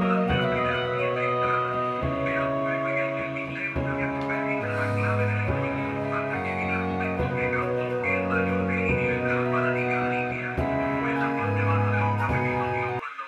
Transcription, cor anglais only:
0, 0, Header, 1, 2, 480
1, 0, Start_track
1, 0, Tempo, 575264
1, 248, Time_signature, 6, 3, 24, 8
1, 4569, Tempo, 567644
1, 10926, End_track
2, 0, Start_track
2, 0, Title_t, "Cor anglais"
2, 0, Program_c, 0, 69
2, 11, Note_on_c, 0, 70, 107
2, 64, Note_off_c, 0, 70, 0
2, 139, Note_on_c, 0, 75, 97
2, 236, Note_off_c, 0, 75, 0
2, 241, Note_on_c, 0, 78, 114
2, 372, Note_on_c, 0, 76, 110
2, 384, Note_off_c, 0, 78, 0
2, 473, Note_off_c, 0, 76, 0
2, 478, Note_on_c, 0, 75, 110
2, 596, Note_on_c, 0, 78, 98
2, 608, Note_off_c, 0, 75, 0
2, 720, Note_off_c, 0, 78, 0
2, 725, Note_on_c, 0, 76, 96
2, 840, Note_off_c, 0, 76, 0
2, 845, Note_on_c, 0, 73, 97
2, 962, Note_off_c, 0, 73, 0
2, 966, Note_on_c, 0, 75, 103
2, 1438, Note_off_c, 0, 75, 0
2, 1460, Note_on_c, 0, 75, 95
2, 1686, Note_off_c, 0, 75, 0
2, 1691, Note_on_c, 0, 73, 94
2, 2876, Note_off_c, 0, 73, 0
2, 3133, Note_on_c, 0, 64, 68
2, 3850, Note_on_c, 0, 63, 66
2, 3862, Note_off_c, 0, 64, 0
2, 4557, Note_off_c, 0, 63, 0
2, 4562, Note_on_c, 0, 64, 72
2, 4921, Note_on_c, 0, 63, 65
2, 4934, Note_off_c, 0, 64, 0
2, 5275, Note_on_c, 0, 61, 69
2, 5288, Note_off_c, 0, 63, 0
2, 5997, Note_off_c, 0, 61, 0
2, 6002, Note_on_c, 0, 63, 71
2, 6729, Note_on_c, 0, 61, 74
2, 6742, Note_off_c, 0, 63, 0
2, 7456, Note_on_c, 0, 63, 75
2, 7469, Note_off_c, 0, 61, 0
2, 8173, Note_off_c, 0, 63, 0
2, 8183, Note_on_c, 0, 63, 78
2, 8651, Note_off_c, 0, 63, 0
2, 8880, Note_on_c, 0, 64, 80
2, 9606, Note_on_c, 0, 63, 79
2, 9618, Note_off_c, 0, 64, 0
2, 10323, Note_off_c, 0, 63, 0
2, 10328, Note_on_c, 0, 63, 82
2, 10926, Note_off_c, 0, 63, 0
2, 10926, End_track
0, 0, End_of_file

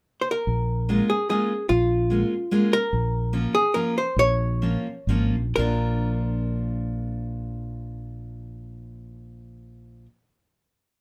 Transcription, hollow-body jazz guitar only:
0, 0, Header, 1, 2, 480
1, 0, Start_track
1, 0, Tempo, 408163
1, 552, Time_signature, 3, 2, 24, 8
1, 3911, Tempo, 427960
1, 5351, Tempo, 480384
1, 6311, Tempo, 506329
1, 11461, End_track
2, 0, Start_track
2, 0, Title_t, "Hollow-body jazz guitar"
2, 0, Program_c, 0, 26
2, 252, Note_on_c, 0, 72, 49
2, 335, Note_off_c, 0, 72, 0
2, 366, Note_on_c, 0, 70, 65
2, 1289, Note_on_c, 0, 68, 57
2, 1342, Note_off_c, 0, 70, 0
2, 1514, Note_off_c, 0, 68, 0
2, 1528, Note_on_c, 0, 68, 58
2, 1984, Note_off_c, 0, 68, 0
2, 1989, Note_on_c, 0, 65, 69
2, 3213, Note_on_c, 0, 70, 80
2, 3246, Note_off_c, 0, 65, 0
2, 4158, Note_on_c, 0, 68, 76
2, 4190, Note_off_c, 0, 70, 0
2, 4378, Note_on_c, 0, 70, 70
2, 4382, Note_off_c, 0, 68, 0
2, 4617, Note_off_c, 0, 70, 0
2, 4642, Note_on_c, 0, 72, 68
2, 4866, Note_off_c, 0, 72, 0
2, 4882, Note_on_c, 0, 73, 97
2, 6054, Note_off_c, 0, 73, 0
2, 6297, Note_on_c, 0, 70, 73
2, 10563, Note_off_c, 0, 70, 0
2, 11461, End_track
0, 0, End_of_file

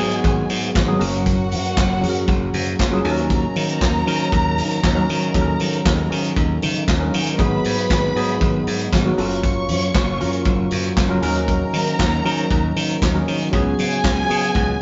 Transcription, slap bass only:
0, 0, Header, 1, 2, 480
1, 0, Start_track
1, 0, Tempo, 511073
1, 1186, Time_signature, 4, 2, 24, 8
1, 13915, End_track
2, 0, Start_track
2, 0, Title_t, "Slap bass"
2, 0, Program_c, 0, 36
2, 0, Note_on_c, 0, 44, 88
2, 178, Note_off_c, 0, 44, 0
2, 230, Note_on_c, 0, 32, 90
2, 420, Note_off_c, 0, 32, 0
2, 463, Note_on_c, 0, 44, 89
2, 656, Note_off_c, 0, 44, 0
2, 708, Note_on_c, 0, 32, 112
2, 899, Note_off_c, 0, 32, 0
2, 943, Note_on_c, 0, 30, 89
2, 1428, Note_on_c, 0, 42, 91
2, 1442, Note_off_c, 0, 30, 0
2, 1619, Note_off_c, 0, 42, 0
2, 1668, Note_on_c, 0, 30, 98
2, 1902, Note_on_c, 0, 42, 82
2, 1916, Note_off_c, 0, 30, 0
2, 2095, Note_off_c, 0, 42, 0
2, 2143, Note_on_c, 0, 30, 94
2, 2335, Note_off_c, 0, 30, 0
2, 2382, Note_on_c, 0, 42, 95
2, 2574, Note_off_c, 0, 42, 0
2, 2624, Note_on_c, 0, 30, 94
2, 2816, Note_off_c, 0, 30, 0
2, 2861, Note_on_c, 0, 39, 95
2, 3245, Note_off_c, 0, 39, 0
2, 3344, Note_on_c, 0, 51, 82
2, 3581, Note_on_c, 0, 39, 95
2, 3595, Note_off_c, 0, 51, 0
2, 3773, Note_off_c, 0, 39, 0
2, 3822, Note_on_c, 0, 51, 92
2, 4014, Note_off_c, 0, 51, 0
2, 4063, Note_on_c, 0, 39, 93
2, 4309, Note_on_c, 0, 51, 99
2, 4323, Note_off_c, 0, 39, 0
2, 4498, Note_off_c, 0, 51, 0
2, 4546, Note_on_c, 0, 39, 97
2, 4736, Note_off_c, 0, 39, 0
2, 4786, Note_on_c, 0, 51, 86
2, 4976, Note_off_c, 0, 51, 0
2, 5022, Note_on_c, 0, 39, 104
2, 5214, Note_off_c, 0, 39, 0
2, 5263, Note_on_c, 0, 51, 76
2, 5454, Note_off_c, 0, 51, 0
2, 5504, Note_on_c, 0, 39, 108
2, 5695, Note_off_c, 0, 39, 0
2, 5746, Note_on_c, 0, 51, 87
2, 5936, Note_off_c, 0, 51, 0
2, 5979, Note_on_c, 0, 39, 80
2, 6172, Note_off_c, 0, 39, 0
2, 6225, Note_on_c, 0, 51, 103
2, 6415, Note_off_c, 0, 51, 0
2, 6462, Note_on_c, 0, 39, 100
2, 6653, Note_off_c, 0, 39, 0
2, 6707, Note_on_c, 0, 51, 95
2, 6896, Note_off_c, 0, 51, 0
2, 6941, Note_on_c, 0, 32, 95
2, 7133, Note_off_c, 0, 32, 0
2, 7187, Note_on_c, 0, 44, 90
2, 7376, Note_off_c, 0, 44, 0
2, 7423, Note_on_c, 0, 32, 95
2, 7614, Note_off_c, 0, 32, 0
2, 7662, Note_on_c, 0, 44, 89
2, 7853, Note_off_c, 0, 44, 0
2, 7904, Note_on_c, 0, 32, 89
2, 8094, Note_off_c, 0, 32, 0
2, 8144, Note_on_c, 0, 44, 90
2, 8334, Note_off_c, 0, 44, 0
2, 8386, Note_on_c, 0, 32, 117
2, 8575, Note_off_c, 0, 32, 0
2, 8628, Note_on_c, 0, 30, 92
2, 9102, Note_on_c, 0, 42, 92
2, 9116, Note_off_c, 0, 30, 0
2, 9293, Note_off_c, 0, 42, 0
2, 9343, Note_on_c, 0, 30, 97
2, 9584, Note_on_c, 0, 42, 91
2, 9598, Note_off_c, 0, 30, 0
2, 9775, Note_off_c, 0, 42, 0
2, 9822, Note_on_c, 0, 30, 82
2, 10013, Note_off_c, 0, 30, 0
2, 10065, Note_on_c, 0, 42, 94
2, 10255, Note_off_c, 0, 42, 0
2, 10304, Note_on_c, 0, 30, 97
2, 10494, Note_off_c, 0, 30, 0
2, 10541, Note_on_c, 0, 39, 85
2, 10924, Note_off_c, 0, 39, 0
2, 11020, Note_on_c, 0, 51, 74
2, 11212, Note_off_c, 0, 51, 0
2, 11265, Note_on_c, 0, 39, 93
2, 11455, Note_off_c, 0, 39, 0
2, 11506, Note_on_c, 0, 51, 97
2, 11696, Note_off_c, 0, 51, 0
2, 11747, Note_on_c, 0, 39, 100
2, 11936, Note_off_c, 0, 39, 0
2, 11988, Note_on_c, 0, 51, 99
2, 12177, Note_off_c, 0, 51, 0
2, 12230, Note_on_c, 0, 39, 102
2, 12418, Note_off_c, 0, 39, 0
2, 12469, Note_on_c, 0, 51, 86
2, 12658, Note_off_c, 0, 51, 0
2, 12708, Note_on_c, 0, 37, 101
2, 12898, Note_off_c, 0, 37, 0
2, 12954, Note_on_c, 0, 49, 82
2, 13141, Note_off_c, 0, 49, 0
2, 13190, Note_on_c, 0, 37, 97
2, 13379, Note_off_c, 0, 37, 0
2, 13435, Note_on_c, 0, 49, 93
2, 13622, Note_off_c, 0, 49, 0
2, 13668, Note_on_c, 0, 37, 84
2, 13858, Note_off_c, 0, 37, 0
2, 13915, End_track
0, 0, End_of_file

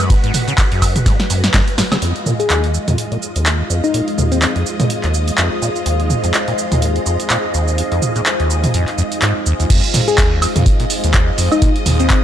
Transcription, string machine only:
0, 0, Header, 1, 2, 480
1, 0, Start_track
1, 0, Key_signature, -4, "minor"
1, 0, Tempo, 480000
1, 101, Time_signature, 4, 2, 24, 8
1, 12232, End_track
2, 0, Start_track
2, 0, Title_t, "String machine"
2, 0, Program_c, 0, 50
2, 0, Note_on_c, 0, 56, 83
2, 0, Note_on_c, 0, 66, 78
2, 0, Note_on_c, 0, 71, 91
2, 1980, Note_off_c, 0, 56, 0
2, 1980, Note_off_c, 0, 66, 0
2, 1980, Note_off_c, 0, 71, 0
2, 2020, Note_on_c, 0, 56, 77
2, 2020, Note_on_c, 0, 65, 75
2, 2020, Note_on_c, 0, 75, 85
2, 9660, Note_off_c, 0, 56, 0
2, 9660, Note_off_c, 0, 65, 0
2, 9660, Note_off_c, 0, 75, 0
2, 9702, Note_on_c, 0, 65, 75
2, 9702, Note_on_c, 0, 75, 93
2, 9703, Note_on_c, 0, 56, 79
2, 12232, Note_off_c, 0, 56, 0
2, 12232, Note_off_c, 0, 65, 0
2, 12232, Note_off_c, 0, 75, 0
2, 12232, End_track
0, 0, End_of_file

